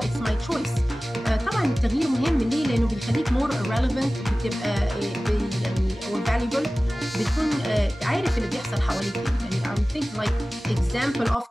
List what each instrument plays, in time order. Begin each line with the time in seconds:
Already playing: string machine A#2 A#3 F4 F5, impact
0.01 acid bass A#2, open hi-hat, mid tom, shekere
0.15 acid bass A#2, closed hi-hat, high conga, shekere
0.26 synth stab A#3 F4 A#4, acid bass A#3, kick, clap, closed hi-hat, ride, shekere
0.39 acid bass A#2, closed hi-hat, shekere
0.51 acid bass A#3, snare, open hi-hat, high conga, shekere
0.65 acid bass A#2, finger snap, closed hi-hat, shekere
0.76 acid bass A#2, synth stab A#3 F4 A#4, kick, closed hi-hat, ride, shekere
0.90 acid bass C#3, clap, closed hi-hat, high conga
1.01 acid bass A#2, open hi-hat, shekere
1.15 acid bass F3, synth stab A#3 F4 A#4, finger snap, snare, closed hi-hat, shekere
1.26 acid bass A#3, kick, clap, closed hi-hat, ride, high conga, shekere
1.39 acid bass A#3, closed hi-hat, shekere
1.51 acid bass A#2, open hi-hat, mid tom, shekere
1.65 acid bass A#2, synth stab A#3 F4 C#5, finger snap, snare, closed hi-hat, high conga, shekere
1.77 acid bass A#3, kick, closed hi-hat, ride, shekere
1.90 acid bass G#2, closed hi-hat, shekere
2.01 acid bass A#2, open hi-hat, high conga, shekere
2.15 acid bass A#2, closed hi-hat, shekere
2.26 synth stab A#3 F4 A#4, acid bass A#3, kick, clap, closed hi-hat, ride, shekere
2.39 acid bass A#2, closed hi-hat, high conga, shekere
2.51 acid bass A#3, open hi-hat, shekere
2.65 acid bass A#2, finger snap, snare, mid tom, shekere
2.76 acid bass A#2, synth stab A#3 F4 A#4, string machine A#5, kick, closed hi-hat, ride, high conga, shekere
2.90 acid bass C#3, closed hi-hat
3.02 acid bass A#2, open hi-hat, shekere
3.15 acid bass F3, synth stab A#3 F4 A#4, finger snap, closed hi-hat, high conga, shekere
3.26 acid bass A#3, kick, clap, closed hi-hat, ride, shekere
3.40 acid bass A#3, closed hi-hat, shekere
3.51 acid bass A#2, clap, open hi-hat, mid tom, high conga, shekere
3.65 acid bass A#2, synth stab A#3 F4 C#5, finger snap, snare, closed hi-hat, shekere
3.76 acid bass A#3, kick, closed hi-hat, ride, shekere
3.90 acid bass G#2, closed hi-hat, high conga, shekere
4.01 acid bass A#2, open hi-hat, mid tom, shekere
4.15 acid bass A#2, closed hi-hat, shekere
4.26 synth stab A#3 F4 A#4, acid bass A#3, kick, clap, closed hi-hat, ride, high conga, shekere
4.40 acid bass A#2, closed hi-hat, shekere
4.51 acid bass A#3, snare, open hi-hat, shekere
4.65 acid bass A#2, finger snap, closed hi-hat, high conga, shekere
4.76 acid bass A#2, synth stab A#3 F4 A#4, kick, closed hi-hat, ride, shekere
4.90 acid bass C#3, clap, closed hi-hat
5.02 acid bass A#2, open hi-hat, high conga, shekere
5.15 acid bass F3, synth stab A#3 F4 A#4, finger snap, snare, closed hi-hat, shekere
5.25 acid bass A#3, kick, clap, closed hi-hat, ride, shekere
5.40 acid bass A#3, closed hi-hat, high conga, shekere
5.51 acid bass A#2, open hi-hat, mid tom, shekere
5.65 acid bass A#2, synth stab A#3 F4 C#5, finger snap, snare, closed hi-hat, shekere
5.76 acid bass A#3, kick, closed hi-hat, ride, high conga, shekere
5.89 acid bass G#2, closed hi-hat, shekere
6.01 acid bass A#3, open hi-hat, shekere
6.15 acid bass A#3, closed hi-hat, high conga, shekere
6.26 acid bass C#3, synth stab A#3 F4 A#4, kick, clap, closed hi-hat, ride, shekere
6.40 acid bass A#3, synth stab A#3 F4 A#4, closed hi-hat, shekere
6.51 acid bass A#3, open hi-hat, high conga, shekere
6.65 acid bass A#2, synth stab A#3 F4 D#5, finger snap, snare, closed hi-hat, mid tom, shekere
6.76 acid bass A#2, synth stab A#3 F4 A#4, string machine F5, kick, closed hi-hat, ride, shekere
6.90 acid bass C#3, muted trumpet F4, closed hi-hat
7.01 acid bass A#2, open hi-hat, high conga, shekere
7.15 acid bass A#2, synth stab A#3 F4 A#4, finger snap, closed hi-hat, shekere
7.26 acid bass A#3, kick, clap, closed hi-hat, ride, shekere
7.39 acid bass A#3, closed hi-hat, high conga, shekere
7.51 acid bass A#2, clap, open hi-hat, mid tom, shekere
7.65 acid bass A#2, synth stab A#3 F4 C#5, finger snap, snare, closed hi-hat, shekere
7.76 acid bass A#3, kick, closed hi-hat, ride, high conga, shekere
7.90 acid bass G#2, closed hi-hat, shekere
8.01 acid bass A#2, open hi-hat, mid tom, shekere
8.15 acid bass A#2, closed hi-hat, high conga, shekere
8.26 synth stab A#3 F4 A#4, acid bass A#3, muted trumpet F4, kick, clap, closed hi-hat, ride, shekere
8.40 acid bass A#2, muted trumpet F4, closed hi-hat, shekere
8.52 acid bass A#3, snare, open hi-hat, high conga, shekere
8.64 acid bass A#2, finger snap, closed hi-hat, shekere
8.76 acid bass A#2, synth stab A#3 F4 A#4, kick, closed hi-hat, ride, shekere
8.90 acid bass C#3, muted trumpet F4, clap, closed hi-hat, high conga
9.01 acid bass A#2, muted trumpet F4, open hi-hat, shekere
9.15 acid bass A#2, synth stab A#3 F4 A#4, finger snap, snare, closed hi-hat, shekere
9.26 acid bass A#3, kick, clap, closed hi-hat, ride, high conga, shekere
9.40 acid bass A#3, closed hi-hat, shekere
9.52 acid bass A#2, open hi-hat, mid tom, shekere
9.65 acid bass A#2, synth stab A#3 F4 C#5, finger snap, snare, closed hi-hat, high conga, shekere
9.76 acid bass A#3, kick, closed hi-hat, ride, shekere
9.89 acid bass G#2, closed hi-hat, shekere
10.02 acid bass A#2, open hi-hat, high conga, shekere
10.14 acid bass A#2, closed hi-hat, shekere
10.26 synth stab A#3 F4 A#4, acid bass A#3, kick, clap, closed hi-hat, ride, shekere
10.40 acid bass A#2, closed hi-hat, high conga, shekere
10.52 acid bass A#3, open hi-hat, shekere
10.65 acid bass A#2, finger snap, snare, closed hi-hat, mid tom, shekere
10.76 acid bass A#2, synth stab A#3 F4 A#4, string machine G#4, kick, closed hi-hat, ride, high conga, shekere
10.90 acid bass C#3, closed hi-hat
11.02 acid bass A#2, open hi-hat, shekere
11.15 acid bass A#2, synth stab A#3 F4 A#4, finger snap, closed hi-hat, high conga, shekere
11.26 acid bass A#3, kick, clap, closed hi-hat, ride, shekere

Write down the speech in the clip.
it's my choice. طبعا التغيير مهم ليه؟ لأنه بيخليك more relevant بتبقى يعني or valuable بتكون عارف اللي بيحصل حواليك إيه يعني I'm think like example of